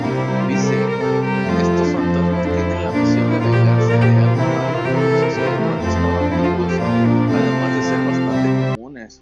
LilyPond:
<<
  \new Staff \with { instrumentName = "Violin section" } { \time 3/4 \key f \major \tempo 4 = 124 c''8 c''8 c''8 c''8 c''8 c''8 | c''8 c''8 c''8 c''8 c''8 c''8 | d''8 d''8 d''8 d''8 d''8 d''8 | c''8 c''8 c''8 c''8 c''8 c''8 |
c''8 c''8 c''8 c''8 d''8 d''8 | f''8 f''8 f''8 f''8 e''8 e''8 | }
  \new Staff \with { instrumentName = "Violin section" } { \time 3/4 \key f \major bes'8 bes'8 bes'8 bes'8 bes'8 bes'8 | a'8 a'8 a'8 a'8 a'8 a'8 | bes'8 bes'8 bes'8 bes'8 bes'8 bes'8 | bes'8 bes'8 bes'8 bes'8 bes'8 bes'8 |
a'8 a'8 a'8 a'8 bes'8 bes'8 | a'8 a'8 a'8 a'8 c''8 c''8 | }
  \new Staff \with { instrumentName = "Cello" } { \time 3/4 \key f \major e'16 e'8 f'16 g'16 a'8 bes'16 a'8 g'8 | f'8. d'16 c'8. e'16 d'16 e'16 r8 | d'16 d'8 e'16 f'16 g'8 a'16 bes'16 g'8 f'16 | e'16 e'8 f'16 g'16 a'8 bes'16 g'16 f'16 a16 bes16 |
c'16 c'8 d'16 e'16 f'8 g'16 f'8 d'8 | c'2~ c'8 r8 | }
  \new Staff \with { instrumentName = "Viola section" } { \clef bass \time 3/4 \key f \major g8 g8 g8 g8 g8 g8 | f8 f8 f8 f8 f8 f8 | f8 f8 f8 f8 f8 f8 | e8 e8 e8 e8 e8 e8 |
f8 f8 f8 f8 f8 f8 | f8 f8 f8 f8 g8 g8 | }
  \new Staff \with { instrumentName = "Harpsichord" } { \time 3/4 \key f \major <bes c'>2. | <a c'>2. | <bes d'>2. | <bes c'>2. |
<a c'>2 <bes d'>4 | <a c'>2 <c' e'>4 | }
  \new Staff \with { instrumentName = "Harpsichord" } { \clef bass \time 3/4 \key f \major c4 c4 c4 | f,4 f,4 f,4 | bes,4 bes,4 bes,4 | c4 c4 c4 |
f,4 f,4 bes,4 | c4 c4 c4 | }
  \new Staff \with { instrumentName = "Cello section" } { \clef bass \time 3/4 \key f \major c4 c4 c4 | f,4 f,4 f,4 | bes,4 bes,4 bes,4 | c4 c4 c4 |
f,4 f,4 bes,4 | c4 c4 c4 | }
>>